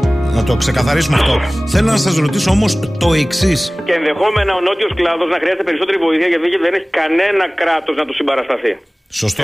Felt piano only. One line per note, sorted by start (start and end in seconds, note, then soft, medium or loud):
0.00 0.85 F3 medium
0.00 0.86 C4 medium
0.00 0.87 C#4 medium
0.00 0.87 D#4 medium
0.00 0.88 G#4 medium
1.89 1.97 D#3 medium
1.89 2.52 C4 medium
1.89 2.52 C#4 medium
1.89 2.53 D#4 medium
1.93 2.54 F3 medium
1.93 2.53 G4 medium
2.64 2.95 F3 medium
2.64 2.96 C4 medium
2.64 2.97 C#4 medium
2.64 2.97 D#4 medium
2.68 2.98 G4 medium
3.01 4.23 F3 medium
3.01 4.23 A3 medium
3.01 4.24 C4 medium
3.01 4.24 E4 medium
3.06 3.12 F#4 medium
3.12 4.28 G4 medium
4.89 5.51 F3 medium
4.89 5.51 A3 medium
4.89 5.52 C4 medium
4.89 5.53 E4 medium
4.93 5.53 G4 medium
5.64 5.95 F3 medium
5.64 5.96 A3 medium
5.64 5.96 C4 medium
5.64 5.97 E4 medium
5.68 5.98 A4 medium
6.01 7.23 G#3 medium
6.01 7.23 A#3 medium
6.01 7.24 C4 medium
6.01 7.25 D#4 medium
6.06 7.25 G4 medium
7.89 8.51 G#3 medium
7.89 8.51 A#3 medium
7.89 8.52 C4 medium
7.89 8.53 D#4 medium
7.93 8.53 A#4 medium
8.64 8.95 G#3 medium
8.64 8.96 A#3 medium
8.64 8.96 C4 medium
8.64 8.97 D#4 medium
8.68 8.98 G4 medium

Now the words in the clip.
Να το ξεκαθαρίσουμε αυτό. Θέλω να σας ρωτήσω όμως το εξής. Και ενδεχόμενα ο νότιος κλάδος να χρειάζεται περισσότερη βοήθεια γιατί δεν έχει κανένα κράτος να του συμπαρασταθεί. Σωστό.